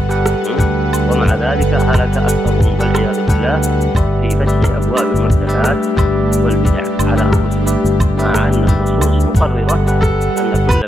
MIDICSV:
0, 0, Header, 1, 6, 480
1, 0, Start_track
1, 0, Key_signature, 1, "major"
1, 0, Tempo, 674157
1, 901, Time_signature, 4, 2, 24, 8
1, 7703, End_track
2, 0, Start_track
2, 0, Title_t, "Grand piano"
2, 0, Program_c, 0, 0
2, 7126, Note_on_c, 0, 69, 86
2, 7585, Note_off_c, 0, 69, 0
2, 7610, Note_on_c, 0, 71, 107
2, 7703, Note_off_c, 0, 71, 0
2, 7703, End_track
3, 0, Start_track
3, 0, Title_t, "Tine electric piano"
3, 0, Program_c, 1, 4
3, 62, Note_on_c, 1, 55, 81
3, 66, Note_on_c, 1, 67, 74
3, 69, Note_on_c, 1, 69, 75
3, 75, Note_on_c, 1, 71, 77
3, 79, Note_on_c, 1, 78, 87
3, 391, Note_off_c, 1, 55, 0
3, 392, Note_off_c, 1, 67, 0
3, 394, Note_off_c, 1, 69, 0
3, 397, Note_off_c, 1, 71, 0
3, 399, Note_off_c, 1, 78, 0
3, 410, Note_on_c, 1, 55, 88
3, 413, Note_on_c, 1, 67, 76
3, 419, Note_on_c, 1, 69, 79
3, 421, Note_on_c, 1, 71, 79
3, 424, Note_on_c, 1, 78, 100
3, 869, Note_off_c, 1, 55, 0
3, 870, Note_off_c, 1, 67, 0
3, 873, Note_off_c, 1, 69, 0
3, 874, Note_off_c, 1, 71, 0
3, 875, Note_off_c, 1, 78, 0
3, 892, Note_on_c, 1, 55, 67
3, 901, Note_on_c, 1, 67, 61
3, 903, Note_on_c, 1, 69, 62
3, 904, Note_on_c, 1, 71, 64
3, 912, Note_on_c, 1, 78, 77
3, 1234, Note_off_c, 1, 55, 0
3, 1238, Note_off_c, 1, 67, 0
3, 1239, Note_off_c, 1, 69, 0
3, 1239, Note_off_c, 1, 71, 0
3, 1243, Note_off_c, 1, 78, 0
3, 1260, Note_on_c, 1, 55, 76
3, 1266, Note_on_c, 1, 67, 66
3, 1271, Note_on_c, 1, 69, 71
3, 1273, Note_on_c, 1, 71, 70
3, 1277, Note_on_c, 1, 78, 82
3, 1589, Note_off_c, 1, 55, 0
3, 1593, Note_off_c, 1, 67, 0
3, 1595, Note_off_c, 1, 69, 0
3, 1596, Note_off_c, 1, 71, 0
3, 1598, Note_off_c, 1, 78, 0
3, 1614, Note_on_c, 1, 55, 68
3, 1619, Note_on_c, 1, 67, 60
3, 1621, Note_on_c, 1, 69, 64
3, 1623, Note_on_c, 1, 71, 65
3, 1628, Note_on_c, 1, 78, 75
3, 1954, Note_off_c, 1, 55, 0
3, 1957, Note_off_c, 1, 67, 0
3, 1958, Note_off_c, 1, 69, 0
3, 1959, Note_off_c, 1, 71, 0
3, 1962, Note_off_c, 1, 78, 0
3, 1986, Note_on_c, 1, 55, 87
3, 1987, Note_on_c, 1, 67, 74
3, 1991, Note_on_c, 1, 69, 75
3, 1996, Note_on_c, 1, 71, 78
3, 1998, Note_on_c, 1, 78, 95
3, 2313, Note_off_c, 1, 55, 0
3, 2313, Note_off_c, 1, 67, 0
3, 2315, Note_off_c, 1, 69, 0
3, 2318, Note_off_c, 1, 71, 0
3, 2319, Note_off_c, 1, 78, 0
3, 2332, Note_on_c, 1, 55, 86
3, 2337, Note_on_c, 1, 67, 77
3, 2341, Note_on_c, 1, 69, 79
3, 2344, Note_on_c, 1, 71, 78
3, 2348, Note_on_c, 1, 78, 92
3, 2789, Note_off_c, 1, 55, 0
3, 2792, Note_off_c, 1, 67, 0
3, 2794, Note_off_c, 1, 69, 0
3, 2795, Note_off_c, 1, 71, 0
3, 2797, Note_off_c, 1, 78, 0
3, 2814, Note_on_c, 1, 55, 73
3, 2816, Note_on_c, 1, 67, 61
3, 2820, Note_on_c, 1, 71, 66
3, 2823, Note_on_c, 1, 74, 65
3, 2828, Note_on_c, 1, 76, 79
3, 3154, Note_off_c, 1, 55, 0
3, 3155, Note_off_c, 1, 67, 0
3, 3157, Note_off_c, 1, 71, 0
3, 3159, Note_off_c, 1, 74, 0
3, 3161, Note_off_c, 1, 76, 0
3, 3175, Note_on_c, 1, 55, 77
3, 3179, Note_on_c, 1, 67, 67
3, 3185, Note_on_c, 1, 71, 68
3, 3185, Note_on_c, 1, 74, 71
3, 3191, Note_on_c, 1, 76, 83
3, 3507, Note_off_c, 1, 55, 0
3, 3509, Note_off_c, 1, 67, 0
3, 3512, Note_off_c, 1, 71, 0
3, 3512, Note_off_c, 1, 74, 0
3, 3515, Note_off_c, 1, 76, 0
3, 3528, Note_on_c, 1, 55, 69
3, 3528, Note_on_c, 1, 67, 63
3, 3535, Note_on_c, 1, 71, 64
3, 3539, Note_on_c, 1, 74, 61
3, 3543, Note_on_c, 1, 76, 80
3, 3871, Note_off_c, 1, 55, 0
3, 3872, Note_off_c, 1, 67, 0
3, 3875, Note_off_c, 1, 71, 0
3, 3877, Note_off_c, 1, 74, 0
3, 3879, Note_off_c, 1, 76, 0
3, 3894, Note_on_c, 1, 55, 84
3, 3896, Note_on_c, 1, 67, 74
3, 3898, Note_on_c, 1, 71, 77
3, 3906, Note_on_c, 1, 74, 77
3, 3908, Note_on_c, 1, 76, 92
3, 4227, Note_off_c, 1, 55, 0
3, 4228, Note_off_c, 1, 67, 0
3, 4229, Note_off_c, 1, 71, 0
3, 4233, Note_off_c, 1, 74, 0
3, 4234, Note_off_c, 1, 76, 0
3, 4246, Note_on_c, 1, 55, 82
3, 4250, Note_on_c, 1, 67, 76
3, 4254, Note_on_c, 1, 71, 80
3, 4260, Note_on_c, 1, 74, 81
3, 4263, Note_on_c, 1, 76, 100
3, 4706, Note_off_c, 1, 55, 0
3, 4708, Note_off_c, 1, 67, 0
3, 4710, Note_off_c, 1, 71, 0
3, 4713, Note_off_c, 1, 74, 0
3, 4715, Note_off_c, 1, 76, 0
3, 4727, Note_on_c, 1, 55, 68
3, 4734, Note_on_c, 1, 67, 64
3, 4736, Note_on_c, 1, 71, 70
3, 4738, Note_on_c, 1, 74, 63
3, 4743, Note_on_c, 1, 76, 79
3, 5071, Note_off_c, 1, 55, 0
3, 5074, Note_off_c, 1, 67, 0
3, 5075, Note_off_c, 1, 71, 0
3, 5076, Note_off_c, 1, 74, 0
3, 5079, Note_off_c, 1, 76, 0
3, 5095, Note_on_c, 1, 55, 78
3, 5096, Note_on_c, 1, 67, 72
3, 5104, Note_on_c, 1, 71, 71
3, 5108, Note_on_c, 1, 74, 71
3, 5109, Note_on_c, 1, 76, 87
3, 5427, Note_off_c, 1, 55, 0
3, 5427, Note_off_c, 1, 67, 0
3, 5432, Note_off_c, 1, 71, 0
3, 5434, Note_off_c, 1, 74, 0
3, 5434, Note_off_c, 1, 76, 0
3, 5452, Note_on_c, 1, 55, 68
3, 5455, Note_on_c, 1, 67, 61
3, 5457, Note_on_c, 1, 71, 66
3, 5463, Note_on_c, 1, 76, 75
3, 5464, Note_on_c, 1, 74, 61
3, 5793, Note_off_c, 1, 55, 0
3, 5795, Note_off_c, 1, 67, 0
3, 5796, Note_off_c, 1, 71, 0
3, 5799, Note_off_c, 1, 74, 0
3, 5799, Note_off_c, 1, 76, 0
3, 5819, Note_on_c, 1, 55, 87
3, 5823, Note_on_c, 1, 67, 73
3, 5828, Note_on_c, 1, 71, 74
3, 5831, Note_on_c, 1, 74, 73
3, 5833, Note_on_c, 1, 76, 90
3, 6149, Note_off_c, 1, 55, 0
3, 6151, Note_off_c, 1, 67, 0
3, 6154, Note_off_c, 1, 71, 0
3, 6155, Note_off_c, 1, 74, 0
3, 6156, Note_off_c, 1, 76, 0
3, 6175, Note_on_c, 1, 55, 86
3, 6177, Note_on_c, 1, 67, 85
3, 6182, Note_on_c, 1, 71, 82
3, 6186, Note_on_c, 1, 74, 79
3, 6188, Note_on_c, 1, 76, 97
3, 6631, Note_off_c, 1, 55, 0
3, 6632, Note_off_c, 1, 67, 0
3, 6634, Note_off_c, 1, 71, 0
3, 6636, Note_off_c, 1, 74, 0
3, 6638, Note_off_c, 1, 76, 0
3, 6658, Note_on_c, 1, 55, 69
3, 6662, Note_on_c, 1, 67, 61
3, 6666, Note_on_c, 1, 69, 65
3, 6668, Note_on_c, 1, 71, 67
3, 6671, Note_on_c, 1, 78, 77
3, 6996, Note_off_c, 1, 55, 0
3, 6998, Note_off_c, 1, 67, 0
3, 7000, Note_off_c, 1, 69, 0
3, 7001, Note_off_c, 1, 71, 0
3, 7003, Note_off_c, 1, 78, 0
3, 7020, Note_on_c, 1, 55, 73
3, 7026, Note_on_c, 1, 67, 74
3, 7030, Note_on_c, 1, 69, 69
3, 7033, Note_on_c, 1, 71, 69
3, 7034, Note_on_c, 1, 78, 82
3, 7350, Note_off_c, 1, 55, 0
3, 7352, Note_off_c, 1, 67, 0
3, 7355, Note_off_c, 1, 69, 0
3, 7356, Note_off_c, 1, 71, 0
3, 7356, Note_off_c, 1, 78, 0
3, 7375, Note_on_c, 1, 55, 64
3, 7380, Note_on_c, 1, 67, 60
3, 7384, Note_on_c, 1, 69, 66
3, 7388, Note_on_c, 1, 71, 63
3, 7390, Note_on_c, 1, 78, 80
3, 7703, Note_off_c, 1, 55, 0
3, 7703, Note_off_c, 1, 67, 0
3, 7703, Note_off_c, 1, 69, 0
3, 7703, Note_off_c, 1, 71, 0
3, 7703, Note_off_c, 1, 78, 0
3, 7703, End_track
4, 0, Start_track
4, 0, Title_t, "Analog synth pad"
4, 0, Program_c, 2, 89
4, 0, Note_on_c, 2, 55, 78
4, 0, Note_on_c, 2, 69, 72
4, 0, Note_on_c, 2, 71, 91
4, 0, Note_on_c, 2, 78, 72
4, 2792, Note_off_c, 2, 78, 0
4, 2793, Note_off_c, 2, 71, 0
4, 2794, Note_off_c, 2, 69, 0
4, 2795, Note_off_c, 2, 55, 0
4, 2811, Note_on_c, 2, 67, 93
4, 2813, Note_on_c, 2, 62, 75
4, 2814, Note_on_c, 2, 57, 78
4, 6627, Note_off_c, 2, 67, 0
4, 6628, Note_off_c, 2, 62, 0
4, 6629, Note_off_c, 2, 57, 0
4, 6660, Note_on_c, 2, 78, 76
4, 6661, Note_on_c, 2, 69, 71
4, 6662, Note_on_c, 2, 55, 81
4, 6664, Note_on_c, 2, 71, 86
4, 7703, Note_off_c, 2, 55, 0
4, 7703, Note_off_c, 2, 69, 0
4, 7703, Note_off_c, 2, 71, 0
4, 7703, Note_off_c, 2, 78, 0
4, 7703, End_track
5, 0, Start_track
5, 0, Title_t, "Fingered electric bass"
5, 0, Program_c, 3, 33
5, 0, Note_on_c, 3, 31, 75
5, 236, Note_off_c, 3, 31, 0
5, 416, Note_on_c, 3, 38, 80
5, 1139, Note_on_c, 3, 31, 79
5, 1150, Note_off_c, 3, 38, 0
5, 1677, Note_off_c, 3, 31, 0
5, 1747, Note_on_c, 3, 31, 80
5, 2158, Note_off_c, 3, 31, 0
5, 2334, Note_on_c, 3, 38, 80
5, 2756, Note_off_c, 3, 38, 0
5, 2809, Note_on_c, 3, 31, 85
5, 3473, Note_off_c, 3, 31, 0
5, 3659, Note_on_c, 3, 31, 77
5, 4074, Note_off_c, 3, 31, 0
5, 4252, Note_on_c, 3, 31, 78
5, 4794, Note_off_c, 3, 31, 0
5, 4977, Note_on_c, 3, 31, 72
5, 5517, Note_off_c, 3, 31, 0
5, 5584, Note_on_c, 3, 31, 81
5, 5938, Note_off_c, 3, 31, 0
5, 5942, Note_on_c, 3, 31, 78
5, 6418, Note_off_c, 3, 31, 0
5, 6418, Note_on_c, 3, 38, 94
5, 6583, Note_off_c, 3, 38, 0
5, 6655, Note_on_c, 3, 31, 81
5, 7316, Note_off_c, 3, 31, 0
5, 7504, Note_on_c, 3, 31, 76
5, 7703, Note_off_c, 3, 31, 0
5, 7703, End_track
6, 0, Start_track
6, 0, Title_t, "Drums"
6, 77, Note_on_c, 9, 82, 30
6, 148, Note_off_c, 9, 82, 0
6, 182, Note_on_c, 9, 37, 75
6, 188, Note_on_c, 9, 82, 76
6, 254, Note_off_c, 9, 37, 0
6, 260, Note_off_c, 9, 82, 0
6, 315, Note_on_c, 9, 82, 34
6, 386, Note_off_c, 9, 82, 0
6, 417, Note_on_c, 9, 36, 100
6, 430, Note_on_c, 9, 82, 43
6, 488, Note_off_c, 9, 36, 0
6, 501, Note_off_c, 9, 82, 0
6, 663, Note_on_c, 9, 77, 74
6, 669, Note_on_c, 9, 82, 74
6, 734, Note_off_c, 9, 77, 0
6, 740, Note_off_c, 9, 82, 0
6, 795, Note_on_c, 9, 82, 31
6, 866, Note_off_c, 9, 82, 0
6, 896, Note_on_c, 9, 36, 93
6, 910, Note_on_c, 9, 82, 39
6, 967, Note_off_c, 9, 36, 0
6, 981, Note_off_c, 9, 82, 0
6, 1151, Note_on_c, 9, 82, 71
6, 1222, Note_off_c, 9, 82, 0
6, 1281, Note_on_c, 9, 82, 28
6, 1352, Note_off_c, 9, 82, 0
6, 1375, Note_on_c, 9, 36, 94
6, 1382, Note_on_c, 9, 37, 68
6, 1382, Note_on_c, 9, 77, 74
6, 1388, Note_on_c, 9, 82, 40
6, 1447, Note_off_c, 9, 36, 0
6, 1453, Note_off_c, 9, 37, 0
6, 1453, Note_off_c, 9, 77, 0
6, 1459, Note_off_c, 9, 82, 0
6, 1517, Note_on_c, 9, 82, 30
6, 1588, Note_off_c, 9, 82, 0
6, 1629, Note_on_c, 9, 82, 73
6, 1700, Note_off_c, 9, 82, 0
6, 1758, Note_on_c, 9, 82, 30
6, 1829, Note_off_c, 9, 82, 0
6, 1854, Note_on_c, 9, 36, 91
6, 1867, Note_on_c, 9, 82, 38
6, 1925, Note_off_c, 9, 36, 0
6, 1938, Note_off_c, 9, 82, 0
6, 1994, Note_on_c, 9, 82, 28
6, 2065, Note_off_c, 9, 82, 0
6, 2098, Note_on_c, 9, 37, 74
6, 2098, Note_on_c, 9, 77, 82
6, 2104, Note_on_c, 9, 82, 72
6, 2169, Note_off_c, 9, 37, 0
6, 2169, Note_off_c, 9, 77, 0
6, 2175, Note_off_c, 9, 82, 0
6, 2234, Note_on_c, 9, 82, 34
6, 2305, Note_off_c, 9, 82, 0
6, 2334, Note_on_c, 9, 36, 96
6, 2346, Note_on_c, 9, 82, 42
6, 2405, Note_off_c, 9, 36, 0
6, 2417, Note_off_c, 9, 82, 0
6, 2586, Note_on_c, 9, 82, 74
6, 2657, Note_off_c, 9, 82, 0
6, 2713, Note_on_c, 9, 82, 32
6, 2784, Note_off_c, 9, 82, 0
6, 2811, Note_on_c, 9, 36, 89
6, 2820, Note_on_c, 9, 77, 68
6, 2826, Note_on_c, 9, 82, 36
6, 2883, Note_off_c, 9, 36, 0
6, 2891, Note_off_c, 9, 77, 0
6, 2897, Note_off_c, 9, 82, 0
6, 3065, Note_on_c, 9, 82, 69
6, 3137, Note_off_c, 9, 82, 0
6, 3195, Note_on_c, 9, 82, 29
6, 3266, Note_off_c, 9, 82, 0
6, 3292, Note_on_c, 9, 36, 89
6, 3304, Note_on_c, 9, 37, 69
6, 3310, Note_on_c, 9, 82, 40
6, 3363, Note_off_c, 9, 36, 0
6, 3375, Note_off_c, 9, 37, 0
6, 3381, Note_off_c, 9, 82, 0
6, 3434, Note_on_c, 9, 82, 28
6, 3505, Note_off_c, 9, 82, 0
6, 3538, Note_on_c, 9, 77, 79
6, 3544, Note_on_c, 9, 82, 74
6, 3609, Note_off_c, 9, 77, 0
6, 3615, Note_off_c, 9, 82, 0
6, 3673, Note_on_c, 9, 82, 30
6, 3744, Note_off_c, 9, 82, 0
6, 3772, Note_on_c, 9, 36, 97
6, 3784, Note_on_c, 9, 82, 39
6, 3843, Note_off_c, 9, 36, 0
6, 3855, Note_off_c, 9, 82, 0
6, 3912, Note_on_c, 9, 82, 27
6, 3983, Note_off_c, 9, 82, 0
6, 4016, Note_on_c, 9, 37, 77
6, 4022, Note_on_c, 9, 82, 76
6, 4087, Note_off_c, 9, 37, 0
6, 4093, Note_off_c, 9, 82, 0
6, 4151, Note_on_c, 9, 82, 33
6, 4222, Note_off_c, 9, 82, 0
6, 4253, Note_on_c, 9, 36, 97
6, 4258, Note_on_c, 9, 77, 83
6, 4264, Note_on_c, 9, 82, 44
6, 4324, Note_off_c, 9, 36, 0
6, 4330, Note_off_c, 9, 77, 0
6, 4336, Note_off_c, 9, 82, 0
6, 4505, Note_on_c, 9, 82, 69
6, 4576, Note_off_c, 9, 82, 0
6, 4633, Note_on_c, 9, 82, 31
6, 4704, Note_off_c, 9, 82, 0
6, 4734, Note_on_c, 9, 36, 89
6, 4746, Note_on_c, 9, 82, 39
6, 4806, Note_off_c, 9, 36, 0
6, 4817, Note_off_c, 9, 82, 0
6, 4877, Note_on_c, 9, 82, 28
6, 4948, Note_off_c, 9, 82, 0
6, 4978, Note_on_c, 9, 77, 76
6, 4984, Note_on_c, 9, 82, 70
6, 5050, Note_off_c, 9, 77, 0
6, 5055, Note_off_c, 9, 82, 0
6, 5111, Note_on_c, 9, 82, 28
6, 5182, Note_off_c, 9, 82, 0
6, 5215, Note_on_c, 9, 36, 93
6, 5217, Note_on_c, 9, 37, 73
6, 5223, Note_on_c, 9, 82, 40
6, 5286, Note_off_c, 9, 36, 0
6, 5288, Note_off_c, 9, 37, 0
6, 5294, Note_off_c, 9, 82, 0
6, 5350, Note_on_c, 9, 82, 28
6, 5421, Note_off_c, 9, 82, 0
6, 5464, Note_on_c, 9, 82, 73
6, 5536, Note_off_c, 9, 82, 0
6, 5593, Note_on_c, 9, 82, 30
6, 5664, Note_off_c, 9, 82, 0
6, 5695, Note_on_c, 9, 36, 91
6, 5697, Note_on_c, 9, 77, 75
6, 5703, Note_on_c, 9, 82, 40
6, 5766, Note_off_c, 9, 36, 0
6, 5768, Note_off_c, 9, 77, 0
6, 5774, Note_off_c, 9, 82, 0
6, 5833, Note_on_c, 9, 82, 29
6, 5905, Note_off_c, 9, 82, 0
6, 5940, Note_on_c, 9, 37, 75
6, 5946, Note_on_c, 9, 82, 74
6, 6012, Note_off_c, 9, 37, 0
6, 6018, Note_off_c, 9, 82, 0
6, 6072, Note_on_c, 9, 82, 32
6, 6143, Note_off_c, 9, 82, 0
6, 6174, Note_on_c, 9, 36, 94
6, 6184, Note_on_c, 9, 82, 43
6, 6245, Note_off_c, 9, 36, 0
6, 6255, Note_off_c, 9, 82, 0
6, 6311, Note_on_c, 9, 82, 27
6, 6382, Note_off_c, 9, 82, 0
6, 6418, Note_on_c, 9, 77, 75
6, 6424, Note_on_c, 9, 82, 73
6, 6489, Note_off_c, 9, 77, 0
6, 6495, Note_off_c, 9, 82, 0
6, 6551, Note_on_c, 9, 82, 30
6, 6622, Note_off_c, 9, 82, 0
6, 6654, Note_on_c, 9, 36, 91
6, 6663, Note_on_c, 9, 82, 40
6, 6725, Note_off_c, 9, 36, 0
6, 6734, Note_off_c, 9, 82, 0
6, 6897, Note_on_c, 9, 77, 75
6, 6903, Note_on_c, 9, 82, 73
6, 6968, Note_off_c, 9, 77, 0
6, 6974, Note_off_c, 9, 82, 0
6, 7032, Note_on_c, 9, 82, 31
6, 7104, Note_off_c, 9, 82, 0
6, 7134, Note_on_c, 9, 36, 92
6, 7140, Note_on_c, 9, 37, 78
6, 7146, Note_on_c, 9, 82, 41
6, 7205, Note_off_c, 9, 36, 0
6, 7211, Note_off_c, 9, 37, 0
6, 7217, Note_off_c, 9, 82, 0
6, 7271, Note_on_c, 9, 82, 30
6, 7342, Note_off_c, 9, 82, 0
6, 7383, Note_on_c, 9, 82, 77
6, 7454, Note_off_c, 9, 82, 0
6, 7512, Note_on_c, 9, 82, 32
6, 7583, Note_off_c, 9, 82, 0
6, 7614, Note_on_c, 9, 36, 97
6, 7620, Note_on_c, 9, 77, 76
6, 7626, Note_on_c, 9, 82, 42
6, 7685, Note_off_c, 9, 36, 0
6, 7692, Note_off_c, 9, 77, 0
6, 7698, Note_off_c, 9, 82, 0
6, 7703, End_track
0, 0, End_of_file